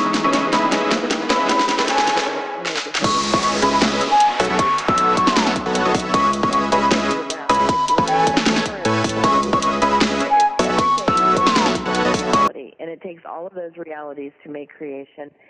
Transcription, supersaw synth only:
0.24 C#4 G#4 B4 D#5 E5
0.53 C#4 G#4 B4 D#5 E5
0.72 C#4 G#4 B4 D#5 E5
1.30 C#4 G#4 B4 D#5 E5
1.40 C#4 G#4 B4 D#5 E5
1.79 A3 A4 B4 C#5 G#5
2.08 A3 A4 B4 C#5 G#5
3.04 C#4 G#4 B4 D#5 E5
3.34 C#4 G#4 B4 D#5 E5
3.62 C#4 G#4 B4 D#5 E5
3.82 C#4 G#4 B4 D#5 E5
4.40 B3 F#4 A4 C#5 E5
4.50 B3 F#4 A4 C#5 E5
4.88 B3 F#4 A4 C#5 E5
5.17 B3 F#4 A4 C#5 E5
5.36 B3 F#4 A4 C#5 E5
5.66 B3 F#4 A4 C#5 F#5
5.85 B3 F#4 A4 C#5 D#5
5.94 B3 F#4 A4 C#5 E5
6.14 C#4 G#4 B4 D#5 E5
6.43 C#4 G#4 B4 D#5 E5
6.72 C#4 G#4 B4 D#5 E5
6.91 C#4 G#4 B4 D#5 E5
7.49 C#4 G#4 B4 D#5 E5
7.59 C#4 G#4 B4 D#5 E5
7.98 A3 A4 B4 C#5 G#5
8.27 A3 A4 B4 C#5 G#5
8.46 A3 A4 B4 C#5 G#5
8.85 A3 A4 B4 C#5 G#5
9.04 A3 A4 B4 C#5 A5
9.24 C#4 G#4 B4 D#5 E5
9.53 C#4 G#4 B4 D#5 E5
9.82 C#4 G#4 B4 D#5 E5
10.01 C#4 G#4 B4 D#5 E5
10.59 B3 F#4 A4 C#5 E5
10.69 B3 F#4 A4 C#5 E5
11.08 B3 F#4 A4 C#5 E5
11.37 B3 F#4 A4 C#5 E5
11.56 B3 F#4 A4 C#5 E5
11.85 B3 F#4 A4 C#5 F#5
12.05 B3 F#4 A4 C#5 D#5
12.14 B3 F#4 A4 C#5 E5
12.33 C#4 G#4 B4 D#5 E5

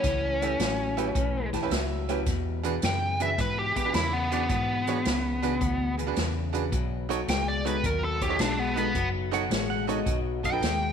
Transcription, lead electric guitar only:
Already playing: C#4
2.85 G5
3.22 E5
3.41 B4
3.59 G4
3.77 G4
3.95 E4
4.13 B3
4.33 B3
7.30 G5
7.48 D5
7.67 B4
7.86 A#4
8.04 A4
8.22 G4
8.40 D4
8.59 B3
8.78 B3
10.46 G5

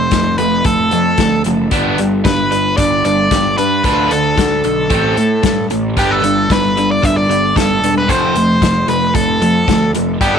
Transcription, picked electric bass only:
0.12 F1
0.39 F1
0.65 F1
0.91 F2
1.18 D2
1.45 F#1
1.72 G1
1.98 G1
2.25 G1
2.78 G1
3.04 G1
3.31 G1
3.58 G2
3.84 D2
4.11 D2
4.37 D2
4.64 B1
4.90 A1
5.17 A2
5.43 G2
5.71 A1
5.97 G1
6.23 G1
6.49 G1
7.03 G1
7.28 G1
7.56 G1
7.82 E1
8.09 F1
8.35 F1
8.61 F1
8.87 F1
9.15 F1
9.41 F2
9.68 D2
9.94 F1
10.20 G1

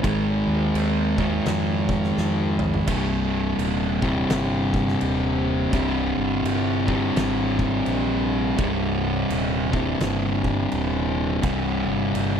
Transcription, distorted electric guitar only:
0.03 G#2 D#3 G#3
1.18 G#2 D#3 G#3
2.88 C2 G2 C3
4.02 C2 G2 C3
5.71 C2 G2 C3
6.86 C2 G2 C3
8.58 C2 G2 C3
9.72 C2 G2 C3
11.43 C2 G2 C3

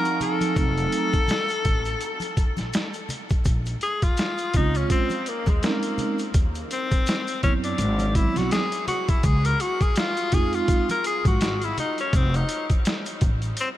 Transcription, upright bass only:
0.56 F1
1.65 A1
2.58 A#1
3.45 A#1
4.54 C#2
5.47 D#2
6.34 D#2
7.43 F#2
7.79 G#1
8.36 B1
9.24 C#2
10.33 F2
11.25 G#2
11.41 G#1
12.13 F1
13.22 A1

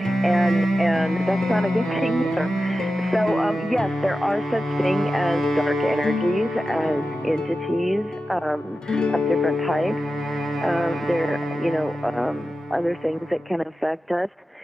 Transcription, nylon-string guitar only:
Already playing: B3 D4 G4 A4
0.05 C3
0.50 E4
0.96 C4
1.42 C5
2.32 E4
2.80 C5
3.27 E4
3.78 D3
4.30 F#4
4.84 D4
5.43 A4
6.03 A3
6.67 F#4
7.38 A4
8.12 F#4
8.82 D3
8.88 A3
8.93 D4
8.97 F#4
9.01 A4

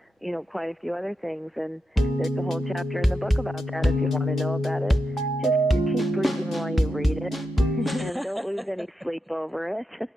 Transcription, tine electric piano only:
1.96 C#3 A#3 C4 G#4
3.83 C#3 A#3 C4 G#4
5.17 G#5
5.44 D#5
5.70 D#3 G#3 C#4 F4
7.57 D#3 A#3 C4 G4

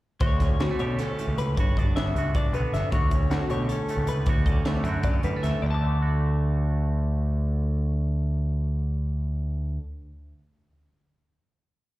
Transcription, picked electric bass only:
0.21 D2
0.60 D2
0.79 B2
1.28 C#2
1.36 C#2
1.58 G1
1.95 G1
2.14 C#2
2.52 B1
2.73 G1
2.93 D2
3.30 D2
3.50 B2
3.97 C#2
4.06 C#2
4.27 D2
4.66 D2
4.85 F#2
5.24 F#2
5.43 D2
5.62 D2

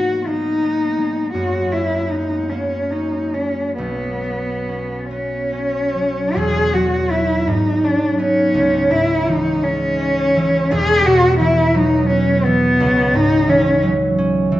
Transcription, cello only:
Already playing: F#4
0.27 D#4
1.34 F#4
1.72 E4
2.10 D#4
2.50 C#4
2.91 D#4
3.34 C#4
3.79 B3
5.11 C#4
6.36 G#4
6.74 F#4
7.11 E4
7.48 D#4
7.84 D4
8.18 C#4
8.91 E4
9.28 D#4
9.64 C#4
10.71 G#4
11.06 F#4
11.40 E4
11.75 D#4
12.10 C#4
12.46 B3
13.15 D#4
13.49 C#4

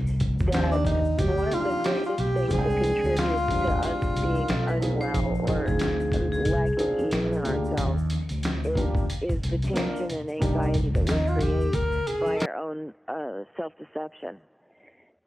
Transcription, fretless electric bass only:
Already playing: C2
0.41 D#2
1.19 D2
2.19 B1
2.51 C2
3.04 D2
4.16 C2
4.49 B1
5.15 A#1
5.68 D2
6.46 C2
7.12 A#1
7.46 D2
7.78 D#2
8.31 D2
9.43 C2
10.42 C2
10.95 D#2
11.73 D2

